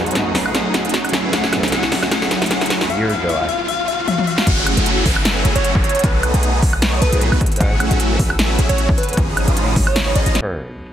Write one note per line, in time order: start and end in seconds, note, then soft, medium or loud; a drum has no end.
0.00 0.32 F#3 medium
0.00 0.33 A3 medium
0.00 0.33 D#4 medium
0.00 0.34 G#4 medium
0.00 1.12 B4 medium
0.00 0.31 F#5 medium
0.00 2.86 F#5 medium
0.00 1.12 D#6 medium
0.00 riser medium
0.06 0.33 B1 loud
0.06 0.33 F#3 medium
0.06 0.33 A3 medium
0.06 0.33 C#4 medium
0.06 0.33 D#4 medium
0.06 0.33 F#4 medium
0.06 closed hi-hat soft
0.11 closed hi-hat medium
0.15 snare medium
0.15 closed hi-hat medium
0.33 0.53 B1 medium
0.33 0.51 F#3 medium
0.33 0.53 F#3 medium
0.33 0.53 A3 medium
0.33 0.53 C#4 medium
0.33 0.53 D#4 medium
0.33 0.54 D#4 medium
0.33 0.54 G#4 loud
0.33 0.53 B4 medium
0.33 snare medium
0.33 open hi-hat loud
0.46 high woodblock medium
0.53 0.83 B1 loud
0.53 1.10 F#3 medium
0.53 0.82 F#3 loud
0.53 1.11 A3 medium
0.53 0.82 A3 medium
0.53 0.82 C#4 medium
0.53 0.82 D#4 medium
0.53 1.12 D#4 medium
0.53 0.82 G#4 loud
0.53 1.12 G#4 medium
0.53 1.10 F#5 medium
0.53 snare medium
0.53 closed hi-hat medium
0.74 snare medium
0.74 closed hi-hat medium
0.85 1.12 B1 loud
0.85 1.11 F#3 medium
0.85 1.11 A3 medium
0.85 1.11 C#4 medium
0.85 1.11 D#4 medium
0.85 1.11 F#4 medium
0.85 closed hi-hat soft
0.89 closed hi-hat medium
0.94 snare medium
0.94 closed hi-hat medium
1.05 closed hi-hat soft
1.05 high woodblock medium
1.09 1.30 F#3 loud
1.09 1.31 A3 medium
1.09 closed hi-hat medium
1.13 1.31 A1 loud
1.13 1.32 F#3 medium
1.13 2.88 A3 medium
1.13 1.32 A3 medium
1.13 1.32 C#4 medium
1.13 1.32 E4 medium
1.13 1.33 G#4 loud
1.13 1.32 B4 loud
1.13 2.88 G#5 medium
1.13 2.88 E6 medium
1.13 snare medium
1.13 closed hi-hat medium
1.31 1.69 F#3 medium
1.31 1.61 F#3 medium
1.31 1.70 A3 medium
1.31 1.61 A3 medium
1.31 1.61 C#4 medium
1.31 1.61 E4 medium
1.31 1.71 E4 medium
1.31 1.61 G#4 loud
1.31 1.71 F#5 medium
1.31 snare loud
1.31 closed hi-hat medium
1.35 1.72 G#4 medium
1.44 snare medium
1.53 snare medium
1.53 closed hi-hat medium
1.53 high woodblock medium
1.63 1.71 F#3 medium
1.63 1.71 A3 medium
1.63 1.71 C#4 medium
1.63 1.71 E4 medium
1.63 1.71 F#4 medium
1.63 snare medium
1.63 closed hi-hat soft
1.68 2.08 F#3 medium
1.68 2.10 A3 medium
1.68 closed hi-hat medium
1.72 2.00 F#3 medium
1.72 2.00 A3 medium
1.72 2.00 C#4 medium
1.72 2.00 E4 medium
1.72 2.10 E4 medium
1.72 2.00 G#4 loud
1.72 2.11 G#4 medium
1.72 2.10 F#5 medium
1.72 snare medium
1.72 closed hi-hat medium
1.83 snare medium
1.92 snare loud
1.92 open hi-hat medium
2.03 2.10 F#3 medium
2.03 2.10 A3 medium
2.03 2.10 C#4 medium
2.03 2.10 E4 medium
2.03 2.10 F#4 medium
2.03 snare medium
2.03 high woodblock medium
2.09 2.47 F#3 medium
2.09 2.39 F#3 loud
2.09 2.49 A3 medium
2.09 2.39 A3 medium
2.09 2.39 C#4 medium
2.09 2.39 E4 medium
2.09 2.50 E4 medium
2.09 2.39 G#4 loud
2.09 2.50 G#4 medium
2.09 2.49 F#5 medium
2.09 snare loud
2.09 closed hi-hat medium
2.22 snare medium
2.31 snare loud
2.31 closed hi-hat medium
2.42 2.49 A1 loud
2.42 2.49 F#3 medium
2.42 2.49 A3 medium
2.42 2.49 C#4 medium
2.42 2.49 E4 medium
2.42 2.49 F#4 medium
2.42 snare medium
2.42 closed hi-hat soft
2.46 2.87 F#3 medium
2.46 2.88 A3 medium
2.46 closed hi-hat medium
2.51 2.79 A2 loud
2.51 2.78 F#3 loud
2.51 2.78 A3 medium
2.51 2.78 C#4 medium
2.51 2.78 E4 medium
2.51 2.89 E4 medium
2.51 2.78 G#4 loud
2.51 2.89 G#4 medium
2.51 2.88 F#5 medium
2.51 snare loud
2.51 closed hi-hat medium
2.61 snare medium
2.61 closed hi-hat soft
2.66 closed hi-hat medium
2.70 snare loud
2.70 closed hi-hat medium
2.81 2.88 F#3 medium
2.81 2.88 A3 medium
2.81 2.88 C#4 medium
2.81 2.88 E4 medium
2.81 2.88 F#4 medium
2.81 snare medium
2.90 3.08 F5 medium
3.09 3.28 F5 medium
3.29 3.47 F5 medium
3.49 3.67 F5 medium
3.68 3.87 F5 loud
3.88 4.06 F5 medium
4.08 4.26 F5 medium
4.08 high tom medium
4.18 high tom medium
4.27 4.45 F5 loud
4.38 snare medium
4.47 4.75 F#1 medium
4.47 4.75 F#3 loud
4.47 4.75 A3 medium
4.47 4.75 C#4 loud
4.47 4.75 E4 medium
4.47 4.75 G#4 loud
4.47 6.02 A4 medium
4.47 5.02 F#5 medium
4.47 7.38 F#5 medium
4.47 6.02 G#5 medium
4.47 6.02 E6 loud
4.47 kick loud
4.47 closed hi-hat medium
4.47 crash loud
4.47 downlifter medium
4.66 closed hi-hat medium
4.66 high woodblock medium
4.77 5.04 F#1 loud
4.77 5.03 F#3 medium
4.77 5.03 A3 medium
4.77 5.03 C#4 medium
4.77 5.03 E4 medium
4.77 5.03 F#4 medium
4.77 closed hi-hat medium
4.86 closed hi-hat medium
5.06 5.43 F#1 medium
5.06 5.43 F#3 medium
5.06 5.43 A3 medium
5.06 5.43 C#4 medium
5.06 5.43 E4 medium
5.06 5.43 B4 medium
5.06 kick medium
5.06 open hi-hat medium
5.16 high woodblock medium
5.25 snare loud
5.25 closed hi-hat medium
5.45 5.53 F#1 loud
5.45 5.53 F#3 loud
5.45 5.53 A3 loud
5.45 5.53 C#4 loud
5.45 5.53 E4 medium
5.45 5.53 G#4 loud
5.45 closed hi-hat medium
5.56 5.73 F#1 medium
5.56 5.73 F#3 medium
5.56 5.73 A3 medium
5.56 5.73 C#4 medium
5.56 5.73 E4 medium
5.56 5.73 F#4 medium
5.56 5.69 C#5 medium
5.56 closed hi-hat medium
5.64 closed hi-hat medium
5.75 5.81 F#1 medium
5.75 5.83 F#3 loud
5.75 5.83 A3 medium
5.75 5.83 C#4 medium
5.75 5.83 E4 medium
5.75 5.83 A4 loud
5.75 kick loud
5.84 5.91 C#5 medium
5.84 closed hi-hat soft
5.89 closed hi-hat medium
5.95 6.00 C#5 medium
5.95 closed hi-hat medium
5.99 closed hi-hat medium
6.04 6.32 B1 loud
6.04 6.31 F#3 loud
6.04 6.31 A3 medium
6.04 6.31 B3 medium
6.04 6.31 D#4 medium
6.04 6.31 A4 loud
6.04 6.18 B4 loud
6.04 7.40 B4 medium
6.04 7.40 A5 medium
6.04 7.40 D#6 loud
6.04 kick loud
6.04 closed hi-hat medium
6.23 closed hi-hat medium
6.23 high woodblock medium
6.34 6.61 B1 loud
6.34 6.60 F#3 medium
6.34 6.60 A3 medium
6.34 6.60 B3 medium
6.34 6.60 D#4 medium
6.34 6.60 G#4 medium
6.34 closed hi-hat medium
6.43 closed hi-hat medium
6.62 7.00 B1 loud
6.62 7.00 F#3 medium
6.62 7.00 A3 medium
6.62 7.00 B3 medium
6.62 kick medium
6.62 open hi-hat medium
6.73 high woodblock medium
6.82 snare loud
6.82 closed hi-hat medium
7.02 7.10 B1 loud
7.02 7.10 F#3 loud
7.02 7.10 A3 medium
7.02 7.10 B3 medium
7.02 7.10 D#4 loud
7.02 7.10 A4 loud
7.02 7.32 B4 medium
7.02 closed hi-hat medium
7.12 7.30 B1 loud
7.12 7.29 F#3 medium
7.12 7.29 A3 medium
7.12 7.29 B3 medium
7.12 7.29 D#4 medium
7.12 7.29 G#4 medium
7.12 closed hi-hat medium
7.21 closed hi-hat medium
7.32 7.38 B1 loud
7.32 7.40 F#3 medium
7.32 7.40 A3 medium
7.32 7.40 B3 medium
7.32 7.40 D#4 medium
7.32 7.40 B4 loud
7.32 high woodblock medium
7.41 9.16 A4 medium
7.41 9.16 F#5 medium
7.41 9.16 G#5 medium
7.41 9.16 E6 loud
7.41 kick loud
7.41 closed hi-hat medium
7.46 closed hi-hat medium
7.52 closed hi-hat medium
7.56 closed hi-hat medium
7.60 7.89 A1 loud
7.60 7.88 F#3 loud
7.60 7.88 A3 medium
7.60 7.88 C#4 medium
7.60 7.88 E4 medium
7.60 7.88 G#4 loud
7.60 8.16 F#5 medium
7.60 kick loud
7.60 closed hi-hat medium
7.80 closed hi-hat medium
7.80 high woodblock medium
7.91 8.18 A1 loud
7.91 8.17 F#3 medium
7.91 8.17 A3 medium
7.91 8.17 C#4 medium
7.91 8.17 E4 medium
7.91 8.17 F#4 medium
7.91 closed hi-hat medium
8.00 closed hi-hat medium
8.19 8.57 A1 loud
8.19 8.56 F#3 medium
8.19 8.56 A3 medium
8.19 8.56 C#4 medium
8.19 8.56 E4 medium
8.19 8.56 B4 medium
8.19 kick medium
8.19 open hi-hat medium
8.30 high woodblock medium
8.39 snare loud
8.39 closed hi-hat medium
8.59 8.67 A1 loud
8.59 8.67 F#3 loud
8.59 8.67 A3 medium
8.59 8.67 C#4 loud
8.59 8.67 E4 loud
8.59 8.67 G#4 loud
8.59 closed hi-hat medium
8.69 8.87 A1 loud
8.69 8.86 F#3 medium
8.69 8.86 A3 medium
8.69 8.86 C#4 medium
8.69 8.86 E4 medium
8.69 8.86 F#4 medium
8.69 8.83 C#5 medium
8.69 closed hi-hat medium
8.78 closed hi-hat medium
8.89 8.95 A1 loud
8.89 8.97 F#3 medium
8.89 8.97 A3 medium
8.89 8.97 C#4 medium
8.89 8.97 E4 medium
8.89 8.97 A4 loud
8.89 kick loud
8.98 9.13 B4 loud
8.98 closed hi-hat medium
9.03 closed hi-hat medium
9.09 closed hi-hat soft
9.13 closed hi-hat medium
9.17 9.46 G#1 loud
9.17 9.45 F3 loud
9.17 9.45 B3 medium
9.17 9.45 C#4 loud
9.17 9.45 D#4 loud
9.17 9.45 G#4 loud
9.17 10.41 C#5 medium
9.17 10.41 F5 medium
9.17 10.41 B5 medium
9.17 10.41 D#6 loud
9.17 kick loud
9.17 closed hi-hat medium
9.37 closed hi-hat medium
9.37 high woodblock medium
9.48 9.74 G#1 loud
9.48 9.74 F3 medium
9.48 9.74 B3 medium
9.48 9.74 C#4 medium
9.48 9.74 D#4 medium
9.48 9.74 F4 medium
9.48 closed hi-hat medium
9.57 closed hi-hat medium
9.76 10.14 G#1 loud
9.76 10.13 F3 medium
9.76 10.13 B3 medium
9.76 10.13 C#4 medium
9.76 10.13 D#4 medium
9.76 10.13 C#5 medium
9.76 kick medium
9.76 open hi-hat medium
9.87 10.14 C#5 medium
9.87 high woodblock medium
9.96 snare loud
9.96 closed hi-hat medium
10.15 10.24 G#1 medium
10.15 10.24 F3 loud
10.15 10.24 B3 loud
10.15 10.24 C#4 loud
10.15 10.24 D#4 medium
10.15 10.24 G#4 loud
10.15 10.41 D#5 medium
10.15 closed hi-hat medium
10.26 10.41 G#1 medium
10.26 10.41 F3 medium
10.26 10.41 B3 medium
10.26 10.41 C#4 medium
10.26 10.41 D#4 medium
10.26 10.41 F4 medium
10.26 closed hi-hat medium
10.35 snare medium
10.35 closed hi-hat medium